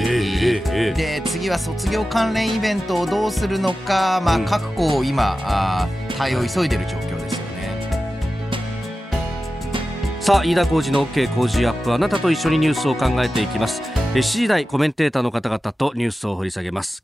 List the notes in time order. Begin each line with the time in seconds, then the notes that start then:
Already playing: E1 B3 E4 G#4 E5
0.04 E2 B2 E3 G#3 B3 G#4, snare, shaker
0.23 E3 G#3 B3 G#4
0.35 G#1 E3 G#3 B3 G#4, kick, shaker
0.53 snare
0.65 E1 B3 E4 G#4 E5, kick, shaker
0.83 E3 G#3 B3 G#4
0.95 E3 G#3 B3 G#4, kick, shaker
1.14 E3 G#3 B3 G#4
1.25 G#1 E2 B2 E3 G#3 B3 G#4, snare, shaker
1.55 A1 E3 G#3 B3 G#4, shaker
1.85 B1 B2 F#3 B3 D#4 F#4 D5, kick, shaker
1.94 D#5
2.16 F#3 B3 D#4 F#4, shaker
2.35 B1 B3 D#4 F#4, shaker
2.47 B2 F#3 B3 D#4 F#4, snare, shaker
2.65 B3 D#4 F#4
2.77 B1 F#3 B3 D#4 F#4, shaker
2.95 snare, shaker
3.05 B3 D#4 F#4 F#5, shaker
3.25 B3 D#4 F#4
3.36 B1 F#3 B3 D#4, kick, shaker
3.40 F#4
3.55 D#4 F#4, shaker
3.59 B3
3.67 B2 F#3 B3 D#4 F#4, snare, shaker
3.85 F#5 B5
3.99 F#3 B3 D#4 F#4 D#5 A5, shaker
4.16 C#5 F#5
4.27 A1 A2 E3 A3 C#4 E4 A4 E5, kick, shaker
4.47 A3 C#4 A4
4.58 E3 A3 C#4 A4, shaker
4.77 A1 A3 C#4 A4
4.88 A2 E3 A3 C#4 A4, snare, shaker
5.06 A3 C#4 A4
5.18 C#2 E3 A3 C#4 A4, kick, shaker
5.37 snare, shaker
5.48 A1 C#4 E4 A4 E5, kick, shaker
5.67 A3 C#4 A4
5.79 E3 A3 C#4 A4, kick, shaker
5.96 A3 C#4 A4
6.09 C#2 A2 E3 A3 C#4 A4, snare, shaker
6.39 G#1 E3 A3 C#4 A4, shaker
6.69 A1 A2 E3 A3 C#4 E4 A4 C#5, kick, shaker
7.00 E3 A3 C#4 A4, shaker
7.18 A1 A3 C#4 A4, shaker
7.30 A2 E3 A3 C#4 A4, snare, shaker
7.48 A3 C#4 A4
7.60 A1 E3 A3 C#4 A4, shaker
7.80 snare, shaker
7.89 C#4 E4 A4 E5, kick, shaker
8.09 A3 C#4 A4
8.21 A1 E3 A3 C#4 A4, kick, shaker
8.39 A3 C#4 A4
8.51 A2 E3 A3 C#4 A4, snare, shaker
8.81 E3 A3 C#4 A4, shaker
9.11 E1 E2 B2 E3 G#3 B3 E4 G#4 E5, kick, crash
9.30 E3 G#3 B3 G#4
9.42 E4, shaker
9.61 E1 E3 G#3 B3 G#4, shaker
9.73 E2 B2 E3 G#3 B3 G#4, snare, shaker
10.03 G#1 E3 G#3 B3 E4 G#4, kick, shaker
10.22 E3 G#3 B3 G#4, shaker
10.33 E1 B3 E4 G#4 E5, kick, shaker
10.51 E3 G#3 B3 G#4
10.63 E3 G#3 B3 E4 G#4, kick, shaker
10.81 E3 G#3 B3 G#4, shaker
10.93 G#1 E2 B2 E3 G#3 B3 G#4, snare, shaker
11.24 A1 E3 G#3 B3 G#4, shaker
11.42 shaker
11.53 B1 B2 F#3 B3 D#4 F#4 D#5, kick, shaker
11.71 B3 D#4 F#4
11.84 D#4, shaker
12.02 B1 B3 D#4 F#4
12.14 B2 F#3 B3 D#4 F#4, snare, shaker
12.44 B1 F#3 B3 D#4 F#4 C#6, shaker
12.63 B3 D#4 F#4, shaker
12.75 B3 D#4 F#4 F#5 B5, shaker
12.93 B3 D#4 F#4
13.04 B1 F#3 B3 C#4 D#4 F#4 G#5, kick, shaker
13.22 B3 D#4 F#4, shaker
13.34 B2 F#3 B3 D#4 F#4 F#5, snare, shaker
13.54 E5
13.65 F#3 B3 D#4 F#4 D#5, shaker
13.82 B3 D#4 F#4, shaker
13.95 A1 A2 E3 A3 C#4 E4 A4 E5, kick, crash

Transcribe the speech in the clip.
えーえー、で、次は卒業関連イベントをどうするのか、まあ、各校今、あ対応を急いでる状況ですよね。うん さあ、飯田浩二の OK 工事アップ。あなたと一緒にニュースを考えていきます。7時台コメンテーターの方々とニュースを掘り下げます。